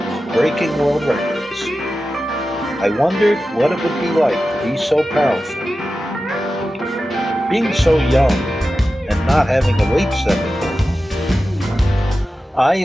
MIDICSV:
0, 0, Header, 1, 8, 480
1, 0, Start_track
1, 0, Tempo, 499584
1, 1729, Time_signature, 4, 2, 24, 8
1, 11779, End_track
2, 0, Start_track
2, 0, Title_t, "Lead electric guitar"
2, 0, Program_c, 0, 29
2, 323, Note_on_c, 0, 74, 85
2, 927, Note_off_c, 0, 74, 0
2, 977, Note_on_c, 0, 70, 57
2, 1109, Note_off_c, 0, 70, 0
2, 1140, Note_on_c, 0, 74, 68
2, 1271, Note_off_c, 0, 74, 0
2, 1303, Note_on_c, 0, 70, 69
2, 1432, Note_off_c, 0, 70, 0
2, 1454, Note_on_c, 0, 67, 76
2, 1587, Note_off_c, 0, 67, 0
2, 1601, Note_on_c, 0, 67, 87
2, 1839, Note_off_c, 0, 67, 0
2, 4161, Note_on_c, 0, 74, 96
2, 4765, Note_off_c, 0, 74, 0
2, 4785, Note_on_c, 0, 70, 69
2, 4931, Note_off_c, 0, 70, 0
2, 4961, Note_on_c, 0, 74, 78
2, 5099, Note_off_c, 0, 74, 0
2, 5111, Note_on_c, 0, 70, 81
2, 5254, Note_off_c, 0, 70, 0
2, 5280, Note_on_c, 0, 67, 74
2, 5419, Note_off_c, 0, 67, 0
2, 5443, Note_on_c, 0, 67, 76
2, 5678, Note_off_c, 0, 67, 0
2, 7348, Note_on_c, 0, 69, 66
2, 7355, Note_on_c, 0, 74, 78
2, 7497, Note_off_c, 0, 69, 0
2, 7497, Note_off_c, 0, 74, 0
2, 7506, Note_on_c, 0, 70, 62
2, 7520, Note_on_c, 0, 74, 69
2, 7646, Note_off_c, 0, 70, 0
2, 7659, Note_off_c, 0, 74, 0
2, 7674, Note_on_c, 0, 70, 66
2, 7679, Note_on_c, 0, 74, 58
2, 7811, Note_off_c, 0, 70, 0
2, 7817, Note_off_c, 0, 74, 0
2, 7833, Note_on_c, 0, 67, 63
2, 7840, Note_on_c, 0, 72, 62
2, 7970, Note_off_c, 0, 67, 0
2, 7976, Note_off_c, 0, 72, 0
2, 7981, Note_on_c, 0, 67, 74
2, 7987, Note_on_c, 0, 72, 81
2, 8123, Note_off_c, 0, 67, 0
2, 8133, Note_off_c, 0, 72, 0
2, 8147, Note_on_c, 0, 67, 64
2, 8150, Note_on_c, 0, 72, 55
2, 8288, Note_off_c, 0, 67, 0
2, 8293, Note_off_c, 0, 72, 0
2, 8308, Note_on_c, 0, 72, 83
2, 8764, Note_off_c, 0, 72, 0
2, 9267, Note_on_c, 0, 82, 70
2, 9413, Note_off_c, 0, 82, 0
2, 9413, Note_on_c, 0, 79, 79
2, 9566, Note_off_c, 0, 79, 0
2, 9589, Note_on_c, 0, 74, 68
2, 9728, Note_on_c, 0, 79, 90
2, 9735, Note_off_c, 0, 74, 0
2, 9884, Note_off_c, 0, 79, 0
2, 9899, Note_on_c, 0, 74, 82
2, 10041, Note_off_c, 0, 74, 0
2, 10045, Note_on_c, 0, 72, 68
2, 10202, Note_off_c, 0, 72, 0
2, 10213, Note_on_c, 0, 67, 80
2, 11144, Note_off_c, 0, 67, 0
2, 11779, End_track
3, 0, Start_track
3, 0, Title_t, "Electric slide guitar"
3, 0, Program_c, 1, 29
3, 2061, Note_on_c, 1, 74, 85
3, 2520, Note_off_c, 1, 74, 0
3, 2529, Note_on_c, 1, 70, 78
3, 2855, Note_off_c, 1, 70, 0
3, 2855, Note_on_c, 1, 67, 67
3, 3007, Note_off_c, 1, 67, 0
3, 3025, Note_on_c, 1, 62, 70
3, 3327, Note_off_c, 1, 62, 0
3, 3335, Note_on_c, 1, 60, 84
3, 3796, Note_off_c, 1, 60, 0
3, 5907, Note_on_c, 1, 70, 81
3, 6067, Note_off_c, 1, 70, 0
3, 6067, Note_on_c, 1, 74, 76
3, 6523, Note_off_c, 1, 74, 0
3, 6553, Note_on_c, 1, 70, 70
3, 6695, Note_off_c, 1, 70, 0
3, 6714, Note_on_c, 1, 74, 63
3, 6856, Note_off_c, 1, 74, 0
3, 6863, Note_on_c, 1, 79, 78
3, 7255, Note_off_c, 1, 79, 0
3, 11779, End_track
4, 0, Start_track
4, 0, Title_t, "Overdriven electric guitar"
4, 0, Program_c, 2, 29
4, 0, Note_on_c, 2, 55, 69
4, 0, Note_on_c, 2, 59, 74
4, 0, Note_on_c, 2, 65, 86
4, 0, Note_on_c, 2, 69, 76
4, 108, Note_off_c, 2, 69, 0
4, 110, Note_off_c, 2, 65, 0
4, 114, Note_off_c, 2, 55, 0
4, 116, Note_off_c, 2, 59, 0
4, 282, Note_on_c, 2, 55, 68
4, 290, Note_on_c, 2, 59, 73
4, 292, Note_on_c, 2, 65, 68
4, 295, Note_on_c, 2, 69, 77
4, 577, Note_off_c, 2, 69, 0
4, 585, Note_off_c, 2, 59, 0
4, 585, Note_off_c, 2, 65, 0
4, 590, Note_off_c, 2, 55, 0
4, 1063, Note_on_c, 2, 69, 91
4, 1068, Note_on_c, 2, 65, 77
4, 1073, Note_on_c, 2, 59, 75
4, 1078, Note_on_c, 2, 55, 64
4, 1233, Note_off_c, 2, 55, 0
4, 1236, Note_off_c, 2, 59, 0
4, 1237, Note_off_c, 2, 65, 0
4, 1239, Note_off_c, 2, 69, 0
4, 1722, Note_on_c, 2, 60, 72
4, 1728, Note_on_c, 2, 64, 84
4, 1729, Note_on_c, 2, 70, 75
4, 1735, Note_on_c, 2, 74, 81
4, 2014, Note_off_c, 2, 74, 0
4, 2019, Note_off_c, 2, 70, 0
4, 2023, Note_off_c, 2, 64, 0
4, 2029, Note_off_c, 2, 60, 0
4, 2196, Note_on_c, 2, 60, 69
4, 2200, Note_on_c, 2, 64, 70
4, 2205, Note_on_c, 2, 70, 79
4, 2208, Note_on_c, 2, 74, 72
4, 2492, Note_off_c, 2, 74, 0
4, 2496, Note_off_c, 2, 70, 0
4, 2501, Note_off_c, 2, 64, 0
4, 2505, Note_off_c, 2, 60, 0
4, 2983, Note_on_c, 2, 74, 80
4, 2987, Note_on_c, 2, 70, 79
4, 2992, Note_on_c, 2, 64, 78
4, 2993, Note_on_c, 2, 60, 73
4, 3147, Note_off_c, 2, 60, 0
4, 3149, Note_off_c, 2, 64, 0
4, 3151, Note_off_c, 2, 70, 0
4, 3154, Note_off_c, 2, 74, 0
4, 3632, Note_on_c, 2, 55, 73
4, 3640, Note_on_c, 2, 59, 81
4, 3641, Note_on_c, 2, 65, 89
4, 3647, Note_on_c, 2, 69, 85
4, 3933, Note_off_c, 2, 69, 0
4, 3935, Note_off_c, 2, 65, 0
4, 3940, Note_off_c, 2, 59, 0
4, 3943, Note_off_c, 2, 55, 0
4, 4124, Note_on_c, 2, 55, 70
4, 4126, Note_on_c, 2, 59, 81
4, 4129, Note_on_c, 2, 65, 83
4, 4136, Note_on_c, 2, 69, 83
4, 4419, Note_off_c, 2, 65, 0
4, 4419, Note_off_c, 2, 69, 0
4, 4423, Note_off_c, 2, 59, 0
4, 4429, Note_off_c, 2, 55, 0
4, 4907, Note_on_c, 2, 69, 89
4, 4912, Note_on_c, 2, 65, 72
4, 4917, Note_on_c, 2, 59, 74
4, 4920, Note_on_c, 2, 55, 63
4, 5077, Note_off_c, 2, 55, 0
4, 5080, Note_off_c, 2, 59, 0
4, 5084, Note_off_c, 2, 65, 0
4, 5085, Note_off_c, 2, 69, 0
4, 5560, Note_on_c, 2, 55, 77
4, 5565, Note_on_c, 2, 59, 79
4, 5567, Note_on_c, 2, 65, 77
4, 5571, Note_on_c, 2, 69, 79
4, 5857, Note_off_c, 2, 69, 0
4, 5862, Note_off_c, 2, 65, 0
4, 5863, Note_off_c, 2, 59, 0
4, 5867, Note_off_c, 2, 55, 0
4, 6043, Note_on_c, 2, 55, 70
4, 6050, Note_on_c, 2, 59, 73
4, 6055, Note_on_c, 2, 65, 73
4, 6056, Note_on_c, 2, 69, 81
4, 6340, Note_off_c, 2, 69, 0
4, 6344, Note_off_c, 2, 65, 0
4, 6348, Note_off_c, 2, 55, 0
4, 6348, Note_off_c, 2, 59, 0
4, 6828, Note_on_c, 2, 69, 72
4, 6833, Note_on_c, 2, 65, 73
4, 6835, Note_on_c, 2, 59, 73
4, 6837, Note_on_c, 2, 55, 67
4, 6999, Note_off_c, 2, 55, 0
4, 7002, Note_off_c, 2, 59, 0
4, 7003, Note_off_c, 2, 65, 0
4, 7006, Note_off_c, 2, 69, 0
4, 7487, Note_on_c, 2, 60, 75
4, 7492, Note_on_c, 2, 64, 74
4, 7495, Note_on_c, 2, 70, 85
4, 7498, Note_on_c, 2, 74, 89
4, 7784, Note_off_c, 2, 74, 0
4, 7789, Note_off_c, 2, 70, 0
4, 7791, Note_off_c, 2, 60, 0
4, 7793, Note_off_c, 2, 64, 0
4, 7970, Note_on_c, 2, 60, 69
4, 7972, Note_on_c, 2, 64, 69
4, 7978, Note_on_c, 2, 70, 75
4, 7982, Note_on_c, 2, 74, 87
4, 8267, Note_off_c, 2, 74, 0
4, 8270, Note_off_c, 2, 70, 0
4, 8272, Note_off_c, 2, 60, 0
4, 8273, Note_off_c, 2, 64, 0
4, 8751, Note_on_c, 2, 74, 80
4, 8753, Note_on_c, 2, 70, 88
4, 8757, Note_on_c, 2, 64, 75
4, 8763, Note_on_c, 2, 60, 71
4, 8915, Note_off_c, 2, 60, 0
4, 8918, Note_off_c, 2, 64, 0
4, 8919, Note_off_c, 2, 70, 0
4, 8920, Note_off_c, 2, 74, 0
4, 9405, Note_on_c, 2, 60, 75
4, 9412, Note_on_c, 2, 70, 77
4, 9413, Note_on_c, 2, 64, 75
4, 9419, Note_on_c, 2, 74, 86
4, 9702, Note_off_c, 2, 74, 0
4, 9704, Note_off_c, 2, 70, 0
4, 9709, Note_off_c, 2, 64, 0
4, 9710, Note_off_c, 2, 60, 0
4, 9888, Note_on_c, 2, 60, 68
4, 9894, Note_on_c, 2, 64, 75
4, 9897, Note_on_c, 2, 70, 81
4, 9902, Note_on_c, 2, 74, 83
4, 10180, Note_off_c, 2, 74, 0
4, 10186, Note_off_c, 2, 70, 0
4, 10188, Note_off_c, 2, 64, 0
4, 10192, Note_off_c, 2, 60, 0
4, 10672, Note_on_c, 2, 74, 90
4, 10680, Note_on_c, 2, 70, 73
4, 10684, Note_on_c, 2, 64, 69
4, 10686, Note_on_c, 2, 60, 66
4, 10845, Note_off_c, 2, 60, 0
4, 10847, Note_off_c, 2, 64, 0
4, 10850, Note_off_c, 2, 74, 0
4, 10853, Note_off_c, 2, 70, 0
4, 11330, Note_on_c, 2, 55, 77
4, 11333, Note_on_c, 2, 59, 72
4, 11336, Note_on_c, 2, 65, 85
4, 11340, Note_on_c, 2, 69, 78
4, 11631, Note_off_c, 2, 69, 0
4, 11633, Note_off_c, 2, 65, 0
4, 11634, Note_off_c, 2, 55, 0
4, 11636, Note_off_c, 2, 59, 0
4, 11779, End_track
5, 0, Start_track
5, 0, Title_t, "Tonewheel organ"
5, 0, Program_c, 3, 16
5, 0, Note_on_c, 3, 55, 53
5, 0, Note_on_c, 3, 57, 52
5, 0, Note_on_c, 3, 59, 46
5, 0, Note_on_c, 3, 65, 57
5, 1139, Note_off_c, 3, 55, 0
5, 1140, Note_off_c, 3, 57, 0
5, 1145, Note_off_c, 3, 59, 0
5, 1148, Note_off_c, 3, 65, 0
5, 2513, Note_on_c, 3, 58, 66
5, 2520, Note_on_c, 3, 60, 56
5, 2521, Note_on_c, 3, 62, 55
5, 2525, Note_on_c, 3, 64, 71
5, 2671, Note_off_c, 3, 58, 0
5, 2674, Note_off_c, 3, 60, 0
5, 2675, Note_off_c, 3, 62, 0
5, 2677, Note_off_c, 3, 64, 0
5, 3471, Note_on_c, 3, 57, 59
5, 3475, Note_on_c, 3, 71, 51
5, 3479, Note_on_c, 3, 65, 54
5, 3481, Note_on_c, 3, 67, 68
5, 4092, Note_off_c, 3, 57, 0
5, 4094, Note_off_c, 3, 71, 0
5, 4096, Note_off_c, 3, 65, 0
5, 4097, Note_off_c, 3, 67, 0
5, 4910, Note_on_c, 3, 57, 71
5, 4914, Note_on_c, 3, 59, 65
5, 4918, Note_on_c, 3, 65, 62
5, 4924, Note_on_c, 3, 67, 78
5, 5069, Note_off_c, 3, 57, 0
5, 5071, Note_off_c, 3, 59, 0
5, 5073, Note_off_c, 3, 65, 0
5, 5076, Note_off_c, 3, 67, 0
5, 6523, Note_on_c, 3, 57, 51
5, 6525, Note_on_c, 3, 59, 51
5, 6530, Note_on_c, 3, 65, 49
5, 6537, Note_on_c, 3, 67, 56
5, 7248, Note_off_c, 3, 57, 0
5, 7249, Note_off_c, 3, 59, 0
5, 7251, Note_off_c, 3, 65, 0
5, 7255, Note_off_c, 3, 67, 0
5, 7308, Note_on_c, 3, 58, 57
5, 7312, Note_on_c, 3, 60, 54
5, 7322, Note_on_c, 3, 67, 67
5, 7323, Note_on_c, 3, 62, 53
5, 7931, Note_off_c, 3, 58, 0
5, 7933, Note_off_c, 3, 60, 0
5, 7938, Note_off_c, 3, 62, 0
5, 7938, Note_off_c, 3, 67, 0
5, 8280, Note_on_c, 3, 60, 54
5, 8283, Note_on_c, 3, 58, 60
5, 8286, Note_on_c, 3, 62, 57
5, 8292, Note_on_c, 3, 64, 70
5, 8434, Note_off_c, 3, 60, 0
5, 8436, Note_off_c, 3, 58, 0
5, 8437, Note_off_c, 3, 62, 0
5, 8441, Note_off_c, 3, 64, 0
5, 9225, Note_on_c, 3, 58, 56
5, 9231, Note_on_c, 3, 60, 53
5, 9235, Note_on_c, 3, 62, 52
5, 9239, Note_on_c, 3, 67, 66
5, 9387, Note_off_c, 3, 58, 0
5, 9390, Note_off_c, 3, 60, 0
5, 9392, Note_off_c, 3, 62, 0
5, 9395, Note_off_c, 3, 67, 0
5, 10185, Note_on_c, 3, 58, 58
5, 10187, Note_on_c, 3, 60, 51
5, 10194, Note_on_c, 3, 62, 49
5, 10194, Note_on_c, 3, 64, 62
5, 10348, Note_off_c, 3, 58, 0
5, 10349, Note_off_c, 3, 60, 0
5, 10352, Note_off_c, 3, 62, 0
5, 10353, Note_off_c, 3, 64, 0
5, 11147, Note_on_c, 3, 55, 65
5, 11158, Note_on_c, 3, 57, 64
5, 11158, Note_on_c, 3, 59, 60
5, 11165, Note_on_c, 3, 65, 81
5, 11309, Note_off_c, 3, 55, 0
5, 11315, Note_off_c, 3, 57, 0
5, 11315, Note_off_c, 3, 59, 0
5, 11318, Note_off_c, 3, 65, 0
5, 11779, End_track
6, 0, Start_track
6, 0, Title_t, "Upright bass"
6, 0, Program_c, 4, 32
6, 7483, Note_on_c, 4, 36, 79
6, 7945, Note_off_c, 4, 36, 0
6, 7968, Note_on_c, 4, 40, 83
6, 8258, Note_off_c, 4, 40, 0
6, 8266, Note_on_c, 4, 40, 82
6, 8438, Note_off_c, 4, 40, 0
6, 8444, Note_on_c, 4, 40, 74
6, 8737, Note_off_c, 4, 40, 0
6, 8745, Note_on_c, 4, 40, 80
6, 8917, Note_off_c, 4, 40, 0
6, 8927, Note_on_c, 4, 43, 75
6, 9218, Note_off_c, 4, 43, 0
6, 9236, Note_on_c, 4, 43, 72
6, 9403, Note_off_c, 4, 43, 0
6, 9409, Note_on_c, 4, 36, 79
6, 9869, Note_off_c, 4, 36, 0
6, 9886, Note_on_c, 4, 40, 86
6, 10178, Note_off_c, 4, 40, 0
6, 10198, Note_on_c, 4, 40, 84
6, 10365, Note_off_c, 4, 40, 0
6, 10372, Note_on_c, 4, 40, 85
6, 10661, Note_off_c, 4, 40, 0
6, 10676, Note_on_c, 4, 40, 82
6, 10844, Note_off_c, 4, 40, 0
6, 10849, Note_on_c, 4, 43, 80
6, 11140, Note_off_c, 4, 43, 0
6, 11157, Note_on_c, 4, 33, 76
6, 11324, Note_off_c, 4, 33, 0
6, 11330, Note_on_c, 4, 31, 80
6, 11779, Note_off_c, 4, 31, 0
6, 11779, End_track
7, 0, Start_track
7, 0, Title_t, "Muted overdriven electric guitar strokes"
7, 120, Note_on_c, 9, 29, 46
7, 216, Note_off_c, 9, 29, 0
7, 589, Note_on_c, 9, 29, 40
7, 685, Note_off_c, 9, 29, 0
7, 761, Note_on_c, 9, 29, 44
7, 857, Note_off_c, 9, 29, 0
7, 1245, Note_on_c, 9, 29, 41
7, 1341, Note_off_c, 9, 29, 0
7, 1549, Note_on_c, 9, 29, 44
7, 1645, Note_off_c, 9, 29, 0
7, 2025, Note_on_c, 9, 29, 39
7, 2121, Note_off_c, 9, 29, 0
7, 2503, Note_on_c, 9, 29, 49
7, 2599, Note_off_c, 9, 29, 0
7, 2682, Note_on_c, 9, 29, 47
7, 2778, Note_off_c, 9, 29, 0
7, 3159, Note_on_c, 9, 29, 39
7, 3255, Note_off_c, 9, 29, 0
7, 3461, Note_on_c, 9, 29, 47
7, 3557, Note_off_c, 9, 29, 0
7, 3945, Note_on_c, 9, 29, 43
7, 4041, Note_off_c, 9, 29, 0
7, 4430, Note_on_c, 9, 29, 40
7, 4527, Note_off_c, 9, 29, 0
7, 4606, Note_on_c, 9, 29, 49
7, 4702, Note_off_c, 9, 29, 0
7, 5089, Note_on_c, 9, 29, 41
7, 5185, Note_off_c, 9, 29, 0
7, 5390, Note_on_c, 9, 29, 50
7, 5486, Note_off_c, 9, 29, 0
7, 5868, Note_on_c, 9, 29, 42
7, 5965, Note_off_c, 9, 29, 0
7, 6352, Note_on_c, 9, 29, 45
7, 6448, Note_off_c, 9, 29, 0
7, 6528, Note_on_c, 9, 29, 40
7, 6624, Note_off_c, 9, 29, 0
7, 7011, Note_on_c, 9, 29, 44
7, 7107, Note_off_c, 9, 29, 0
7, 7316, Note_on_c, 9, 29, 47
7, 7412, Note_off_c, 9, 29, 0
7, 7796, Note_on_c, 9, 29, 37
7, 7892, Note_off_c, 9, 29, 0
7, 8279, Note_on_c, 9, 29, 39
7, 8375, Note_off_c, 9, 29, 0
7, 8447, Note_on_c, 9, 29, 45
7, 8543, Note_off_c, 9, 29, 0
7, 8927, Note_on_c, 9, 29, 40
7, 9023, Note_off_c, 9, 29, 0
7, 9230, Note_on_c, 9, 29, 50
7, 9326, Note_off_c, 9, 29, 0
7, 9714, Note_on_c, 9, 29, 44
7, 9810, Note_off_c, 9, 29, 0
7, 10192, Note_on_c, 9, 29, 49
7, 10288, Note_off_c, 9, 29, 0
7, 10369, Note_on_c, 9, 29, 45
7, 10465, Note_off_c, 9, 29, 0
7, 10857, Note_on_c, 9, 29, 44
7, 10953, Note_off_c, 9, 29, 0
7, 11152, Note_on_c, 9, 29, 47
7, 11248, Note_off_c, 9, 29, 0
7, 11642, Note_on_c, 9, 29, 47
7, 11738, Note_off_c, 9, 29, 0
7, 11779, End_track
8, 0, Start_track
8, 0, Title_t, "Drums"
8, 7484, Note_on_c, 9, 36, 97
8, 7485, Note_on_c, 9, 42, 76
8, 7581, Note_off_c, 9, 36, 0
8, 7581, Note_off_c, 9, 42, 0
8, 7788, Note_on_c, 9, 42, 52
8, 7884, Note_off_c, 9, 42, 0
8, 7967, Note_on_c, 9, 42, 79
8, 7972, Note_on_c, 9, 38, 107
8, 8063, Note_off_c, 9, 42, 0
8, 8068, Note_off_c, 9, 38, 0
8, 8273, Note_on_c, 9, 42, 53
8, 8369, Note_off_c, 9, 42, 0
8, 8446, Note_on_c, 9, 36, 96
8, 8448, Note_on_c, 9, 42, 71
8, 8453, Note_on_c, 9, 38, 27
8, 8542, Note_off_c, 9, 36, 0
8, 8544, Note_off_c, 9, 42, 0
8, 8549, Note_off_c, 9, 38, 0
8, 8750, Note_on_c, 9, 42, 56
8, 8846, Note_off_c, 9, 42, 0
8, 8926, Note_on_c, 9, 36, 73
8, 8929, Note_on_c, 9, 42, 81
8, 8934, Note_on_c, 9, 38, 103
8, 9022, Note_off_c, 9, 36, 0
8, 9025, Note_off_c, 9, 42, 0
8, 9030, Note_off_c, 9, 38, 0
8, 9235, Note_on_c, 9, 42, 63
8, 9331, Note_off_c, 9, 42, 0
8, 9407, Note_on_c, 9, 36, 90
8, 9411, Note_on_c, 9, 42, 80
8, 9503, Note_off_c, 9, 36, 0
8, 9507, Note_off_c, 9, 42, 0
8, 9713, Note_on_c, 9, 42, 57
8, 9809, Note_off_c, 9, 42, 0
8, 9887, Note_on_c, 9, 42, 84
8, 9891, Note_on_c, 9, 38, 109
8, 9983, Note_off_c, 9, 42, 0
8, 9988, Note_off_c, 9, 38, 0
8, 10196, Note_on_c, 9, 42, 57
8, 10292, Note_off_c, 9, 42, 0
8, 10368, Note_on_c, 9, 36, 93
8, 10373, Note_on_c, 9, 42, 76
8, 10464, Note_off_c, 9, 36, 0
8, 10470, Note_off_c, 9, 42, 0
8, 10672, Note_on_c, 9, 42, 59
8, 10768, Note_off_c, 9, 42, 0
8, 10849, Note_on_c, 9, 36, 70
8, 10855, Note_on_c, 9, 42, 73
8, 10860, Note_on_c, 9, 38, 100
8, 10945, Note_off_c, 9, 36, 0
8, 10951, Note_off_c, 9, 42, 0
8, 10956, Note_off_c, 9, 38, 0
8, 11158, Note_on_c, 9, 42, 54
8, 11162, Note_on_c, 9, 38, 30
8, 11254, Note_off_c, 9, 42, 0
8, 11258, Note_off_c, 9, 38, 0
8, 11328, Note_on_c, 9, 42, 73
8, 11329, Note_on_c, 9, 36, 102
8, 11424, Note_off_c, 9, 42, 0
8, 11425, Note_off_c, 9, 36, 0
8, 11636, Note_on_c, 9, 42, 55
8, 11732, Note_off_c, 9, 42, 0
8, 11779, End_track
0, 0, End_of_file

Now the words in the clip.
was breaking world records. I wondered what it would be like to be so powerful. Being so young, and not having a weight set at home, I